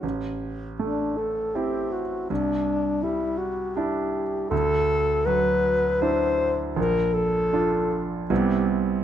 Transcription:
X:1
M:3/4
L:1/8
Q:1/4=80
K:Clyd
V:1 name="Alto saxophone"
z2 D A G F | D2 E F G2 | A2 B2 c2 | _B A2 z G z |]
V:2 name="Grand piano"
A,,,2 A,2 [CE]2 | C,,2 G,2 [DE]2 | D,,2 F,2 [DE]2 | _B,,,2 [D=F]2 [C,,G,=B,CE]2 |]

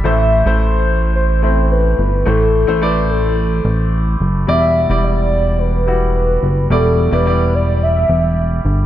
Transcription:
X:1
M:4/4
L:1/16
Q:1/4=108
K:Em
V:1 name="Soft synth lead"
e4 c4 c2 c2 B4 | A4 B2 A6 z4 | e4 d4 B4 B4 | A3 B3 d2 e6 z2 |]
V:2 name="Grand piano"
[A,Ec]3 [A,Ec]6- [A,Ec] [A,CE]6 | [A,Ec]3 [A,Ec] [A,Ed]6- [A,Ed] z4 z | [G,Ed]3 [G,Ed]6- [G,Ed] [G,EF]6 | [G,Ed]3 [G,Ed] [G,Ed]6- [G,Ed] z4 z |]
V:3 name="Grand piano" clef=bass
[A,,E,]6 z8 z2 | [A,,E,]6 z8 z2 | B,,6 z8 z2 | B,,6 z8 z2 |]
V:4 name="Analog synth bass" clef=bass
A,,,3 A,,,8- A,,,3 G,,,2 | A,,,3 A,,,6- A,,, A,,,4 F,,,2 | E,,,3 E,,,8- E,,,3 F,,,2 | E,,,3 E,,,6- E,,, E,,,4 G,,,2 |]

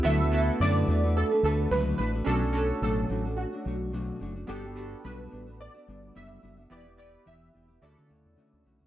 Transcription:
X:1
M:4/4
L:1/16
Q:"Swing 16ths" 1/4=108
K:D
V:1 name="Synth keys"
e4 d4 A2 A2 B2 B2 | A4 A4 F6 z2 | G4 B4 d4 e4 | d2 d2 e4 d6 z2 |]
V:2 name="Synth keys"
[B,EFA]2 [B,EFA]6 z8 | [CDFA]2 [CDFA]6 z8 | [B,DFA]2 [B,DFA]6 z8 | [B,EGB]2 [B,EGB]6 [C,EFA]6 z2 |]
V:3 name="Clean electric guitar"
[D,F,A,DFB] [A,DFB]3 [D,F,A,DFB]2 [A,DFB] [A,DFB]2 [A,DFB] [A,DFB]2 [D,F,A,DFB]2 [A,DFB] [A,DFB] | [B,,F,A,DF] [A,DF]3 [B,,F,A,DF]2 [F,A,DF] [A,DF]2 [A,DF] [F,A,DF]2 [B,,F,A,DF]2 [F,A,DF] [A,DF] | [G,B,DF] [B,D]3 [G,B,DF]2 [G,B,DF] [B,DF]2 [B,DF] [G,B,DF]2 [G,B,DF]2 [G,B,DF] [B,DF] | [E,B,EG] [B,EG]3 [E,B,EG]2 [E,B,EG] [B,EG] [D,A,CF] [CF] [D,A,CF]2 [D,A,CF]2 [D,A,CF] [A,CF] |]
V:4 name="Fingered electric bass" clef=bass
D,,4 F,,2 E,,3 z D,,2 C,,2 A,,,2 | B,,,4 A,,,2 A,,,3 z B,,,4 F,,,2 | G,,,4 B,,,2 A,,,3 z G,,,2 F,,,2 F,,,2 | E,,,4 E,,,2 E,,,2 D,, D, D,, E,, z D,, B,,, C,, |]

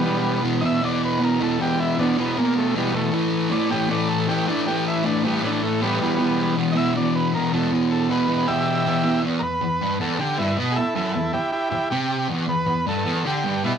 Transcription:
X:1
M:4/4
L:1/8
Q:1/4=157
K:Em
V:1 name="Transistor combo organ"
[G,B,]2 z [^de] =d B ^A =A | G E D B, ^A, =A, G, A, | z2 d G d A G D | G E D G, D A, [G,B,]2- |
[G,B,]2 z [^de] =d B ^A =A | z A B2 [Ge]4 | z [^AB]3 =A G E z | [E^GA] [EA] [EA] [E=G] [EG] [EG] G2 |
z B2 A2 G2 [G,E] |]
V:2 name="Distorted electric guitar" clef=bass
[E,,B,,E,]2 [E,,B,,E,] [E,,B,,E,] [E,,B,,E,]2 [E,,B,,E,] [E,,B,,E,] | [E,,B,,E,]2 [E,,B,,E,] [E,,B,,E,] [E,,B,,E,]2 [E,,B,,E,] [E,,B,,E,] | [A,,E,A,]2 [A,,E,A,] [A,,E,A,] [A,,E,A,]2 [A,,E,A,] [A,,E,A,] | [A,,E,A,]2 [A,,E,A,] [A,,E,A,] [A,,E,A,]2 [A,,E,A,] [E,,B,,E,] |
[E,,B,,E,]2 [E,,B,,E,] [E,,B,,E,] [E,,B,,E,]2 [E,,B,,E,] [E,,B,,E,] | [E,,B,,E,]2 [E,,B,,E,] [E,,B,,E,] [E,,B,,E,]2 [E,,B,,E,] [E,,B,,E,] | E,, E,, E,, G,, E,, D, G,, B,, | z F,, E,, z3 C,2 |
E,, E,, E,, G,, E,, D, G,, B,, |]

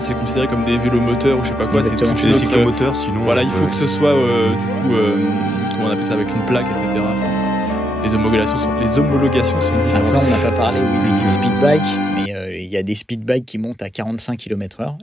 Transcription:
X:1
M:6/8
L:1/8
Q:3/8=39
K:Gm
V:1 name="Violin"
d4- d z | B3 g3 | f2 e d3 | [K:Gphr] c3 g3 |]
V:2 name="Violin"
G3 ^F G A | G B G B G B | A c A ^F A F | [K:Gphr] A F A F G F |]
V:3 name="Viola"
B,3 D3 | B, D B, D B, D | C E C A, D A, | [K:Gphr] C D C D =B, D |]
V:4 name="Cello" clef=bass
D,,6 | G,,6 | C,,3 D,,3 | [K:Gphr] F,,3 G,,3 |]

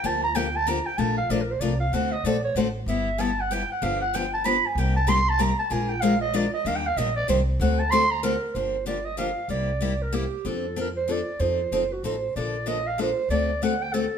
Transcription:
X:1
M:3/4
L:1/8
Q:"Swing" 1/4=190
K:Gm
V:1 name="Clarinet"
a b g a b g | a f (3d B c d f | ^f e d ^c =c z | =e2 a ^f g f |
f ^f g a =b _a | g a c' a b a | _a g f e d e | (3f g f e d c z |
^f a c' b B2 | c2 d e f2 | d3 B G2 | A2 B c d2 |
c3 _G c2 | d2 e f c2 | d2 ^f g A2 |]
V:2 name="Steel-string acoustic guitar"
[D,F,B,DG] z [D,F,B,DG] z [D,F,B,DG] z | [F,A,DFB] z [F,A,DFB] z [F,A,DFB] z | [D,A,C^FA] z [D,A,CFA] z [D,A,CFA] z | [G,=B,=EG] z [G,B,EG] z [G,B,EG] z |
[D,F,=B,DG] z [D,F,B,DG] z [D,F,B,DG] z | [C,G,B,EG] z [C,G,B,EG] z [C,G,B,EG] z | [F,_A,DFB] z [F,A,DFB] z [F,A,DFB] z | [E,G,B,DG] z [E,G,B,DG] z [E,G,B,DG] z |
[D,A,C^FA] z [D,A,CFA] z [D,A,CFA] z | [D,F,B,DG] z [D,F,B,DG] z [D,F,B,DG] z | [C,G,B,=EG] z [C,G,B,EG] z [C,G,B,EG] z | [F,CDA] z [F,CDA] z [F,CDA] z |
[F,CEA] z [F,CEA] z [F,CEA] z | [D,F,B,DA] z [D,F,B,DA] z [D,F,B,DA] z | [D,A,C^FA] z [D,A,CFA] z [D,A,CFA] z |]
V:3 name="Upright bass" clef=bass
D,,6 | B,,,2 B,,,2 C,,2 | D,,2 B,,,2 A,,,2 | G,,,6 |
G,,,6 | C,,6 | B,,,6 | E,,2 B,,,2 C,,2 |
D,,6 | G,,,6 | C,,6 | F,,6 |
F,,2 _G,,,2 A,,,2 | B,,,6 | D,,6 |]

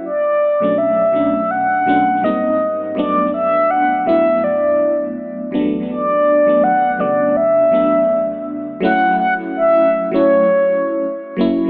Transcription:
X:1
M:4/4
L:1/16
Q:"Swing 16ths" 1/4=82
K:F#phr
V:1 name="Soft synth lead"
d4 e4 f4 ^d3 z | d2 e2 f2 e2 d4 z4 | d4 f2 d2 e6 z2 | f2 f2 e3 c6- c z2 |]
V:2 name="FM electric piano"
z3 [B,,F,A,CD]2 z [B,,F,A,CD]3 z [B,,F,A,CD]2 [^G,,=G,^A,^B,^D]3 z | [G,,F,A,B,D]4 z2 [G,,F,A,B,E]6 z2 [E,,F,G,A,B,D]2- | [E,,F,G,A,B,D]2 z [E,,F,A,B,D]2 z [E,,C,F,A,B,]3 z [E,,F,A,B,D]4 z2 | [F,A,CE]4- [F,A,CE] z2 [F,A,CE]4- [F,A,CE] z2 [F,^A,CE] z |]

